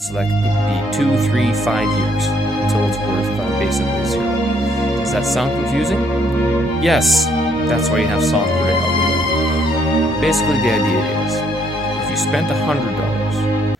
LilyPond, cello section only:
\new Staff \with { instrumentName = "Cello section" } { \clef bass \time 4/4 \key aes \major \tempo 4 = 70 aes,4 aes,4 aes,4 aes,4 | des,4 des,4 des,4 des,4 | ees,4 ees,4 f,4 ees,4 | aes,4 aes,4 aes,4 aes,4 | }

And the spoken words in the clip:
So that could be two, three, five years until it's worth uh, basically zero. Does that sound confusing? Yes, that's why you have software to help you out. Basically, the idea is if you spent $100,